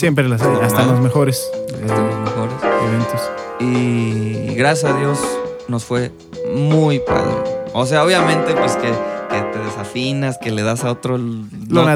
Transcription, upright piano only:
0.40 0.96 G3 medium
0.40 0.96 D4 medium
0.40 0.96 E4 medium
0.40 0.97 F#4 medium
0.40 0.97 B4 medium
1.88 2.63 A3 medium
1.88 2.63 C4 medium
1.88 2.64 E4 medium
1.88 2.63 G4 medium
1.88 2.64 A4 medium
2.62 3.99 G#3 medium
2.62 4.00 D#4 medium
2.62 4.00 F4 medium
2.62 4.00 G4 medium
2.62 2.72 A#4 medium
2.72 4.04 C5 medium
4.84 5.31 A3 medium
4.84 5.31 C#4 medium
4.84 5.32 D4 medium
4.84 5.32 F#4 medium
4.84 5.32 B4 medium
7.07 7.36 A3 medium
7.07 7.36 C4 medium
7.07 7.37 E4 medium
7.07 7.37 G4 medium
7.07 7.37 B4 medium
8.17 8.60 G#3 medium
8.17 8.75 C4 medium
8.17 8.55 D#4 medium
8.17 8.55 F4 medium
8.17 8.56 G4 medium
8.55 8.64 G3 medium
8.55 9.24 D#4 medium
8.55 9.24 F4 medium
8.55 9.25 G4 medium
8.55 9.25 C5 medium
8.62 9.27 G#3 medium
9.30 9.85 G#3 medium
9.30 9.85 D#4 medium
9.30 9.85 F4 medium
9.30 9.86 G4 medium
9.30 9.86 C5 medium
10.78 11.06 G3 medium
10.78 11.07 D4 medium
10.78 11.07 E4 medium
10.78 11.07 F#4 medium
10.78 11.08 B4 medium

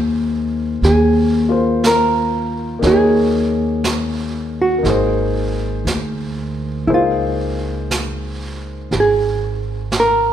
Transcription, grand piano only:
0.00 2.78 A#3 soft
0.00 2.80 D#4 soft
0.00 2.81 G#4 soft
0.00 1.50 C5 medium
1.49 2.82 F4 soft
1.49 2.82 A#4 soft
1.49 2.83 C5 soft
2.79 4.77 A#3 soft
2.79 4.81 D#4 soft
2.79 4.84 G#4 soft
2.84 4.86 C#5 soft
4.78 6.86 A#3 soft
4.83 6.87 D#4 soft
4.83 6.88 G#4 soft
4.89 6.89 C5 soft
6.88 10.32 A#3 soft
6.88 10.32 D#4 soft
6.88 10.32 G#4 soft
6.88 10.32 C5 soft

